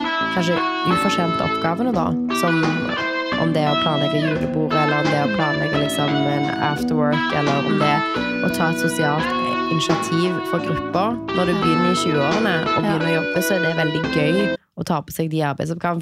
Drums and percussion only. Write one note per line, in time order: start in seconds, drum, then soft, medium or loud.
1.94 kick medium
1.94 closed hi-hat medium
2.28 closed hi-hat soft
2.63 snare loud
2.63 closed hi-hat medium
2.97 snare soft
2.97 closed hi-hat medium
3.32 kick medium
3.32 closed hi-hat medium
3.66 closed hi-hat soft
4.01 closed hi-hat medium
4.35 kick medium
4.35 closed hi-hat medium
4.70 closed hi-hat medium
5.05 snare medium
5.05 closed hi-hat medium
5.39 closed hi-hat medium
5.74 kick medium
5.74 closed hi-hat medium
6.08 closed hi-hat soft
6.43 snare soft
6.43 closed hi-hat medium
6.77 kick medium
6.77 closed hi-hat medium
7.12 closed hi-hat medium
7.46 snare medium
7.46 closed hi-hat medium
7.81 closed hi-hat medium
8.16 kick medium
8.16 closed hi-hat medium
8.51 closed hi-hat soft
8.85 closed hi-hat medium
9.20 kick medium
9.20 closed hi-hat medium
9.55 closed hi-hat soft
9.89 snare loud
9.89 closed hi-hat medium
10.24 snare soft
10.24 closed hi-hat medium
10.59 closed hi-hat medium
10.93 closed hi-hat medium
11.11 kick medium
11.28 kick medium
11.45 kick medium
11.62 kick medium
11.62 closed hi-hat medium
11.96 closed hi-hat medium
12.31 snare loud
12.31 closed hi-hat medium
12.66 snare soft
12.66 closed hi-hat medium
13.00 closed hi-hat medium
13.35 closed hi-hat medium
13.69 closed hi-hat medium
14.03 kick loud
14.03 closed hi-hat medium
14.38 closed hi-hat soft